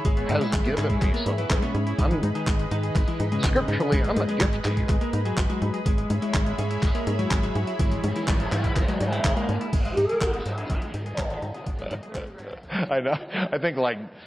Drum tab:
CC |----------------|----------------|----------------|----------------|
HH |xxxxxxxxxxxxxxxx|xxxxxxxxxxxxxxxx|xxxxxxxxxxxxxxxx|xxxxxxxxxxxxxxxx|
CP |----x-x-x---x---|----x---x---x---|----x-x-x---x---|----x---x---x---|
CG |--o----------oo-|--o--------o----|--o----------oo-|--o--------o----|
BD |o---o--oo---o---|o---o---o---o---|o---o--oo---o---|o---o---o---o---|

CC |----------------|x---------------|----------------|
HH |xxxxxxxxxxxxxxxx|xxxxxxxxxxxxxxxx|xxxxxxxxxxxxxxxx|
CP |----x-x-x---x---|----x-------x---|----x-x-----x---|
CG |--o------o---oo-|----------------|----------------|
BD |o---o--oo---o---|o---o---o---o---|o---o--oo---o---|